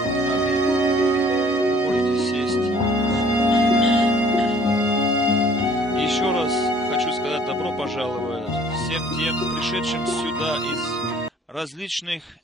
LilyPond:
<<
  \new Staff \with { instrumentName = "Violin section" } { \time 3/4 \key ees \minor \tempo 4 = 63 ees''2. | f''2 f''4 | ges''2~ ges''8. r16 | f''16 bes''16 ees'''16 f'''16 ees'''16 bes''16 f''16 bes''16 ees'''16 f'''16 ees'''16 bes''16 | }
  \new Staff \with { instrumentName = "Viola" } { \time 3/4 \key ees \minor fis'2. | aes'2 aes'4 | aes'2. | f'2. | }
  \new Staff \with { instrumentName = "Harmonium" } { \time 3/4 \key ees \minor << { ees''2. | des''2. | ees''2.~ | ees''2. | } \\ { fis'2. | f'2. | ges'2. | f'2. | } >> }
  \new Staff \with { instrumentName = "Harmonium" } { \clef bass \time 3/4 \key ees \minor fis2. | aes2.~ | aes2. | bes2. | }
  \new Staff \with { instrumentName = "Felt piano" } { \time 3/4 \key ees \minor \tuplet 3/2 { b,,8 fis,8 dis'8 fis'8 b'8 fis'8 fis,8 dis'8 fis,8 } | \tuplet 3/2 { des,8 aes,8 des'8 f'8 aes'8 f'8 aes,8 des'8 aes,8 } | \tuplet 3/2 { ces,8 ges,8 ees'8 ges'8 aes'8 ges'8 ges,8 ees'8 ges,8 } | \tuplet 3/2 { ees,8 bes,8 ees'8 f'8 bes'8 f'8 bes,8 ees'8 bes,8 } | }
  \new Staff \with { instrumentName = "Cello" } { \time 3/4 \key ees \minor des'2 b8. aes16 | bes2 aes4 | ces'2 r4 | bes2 f'8. ees'16 | }
>>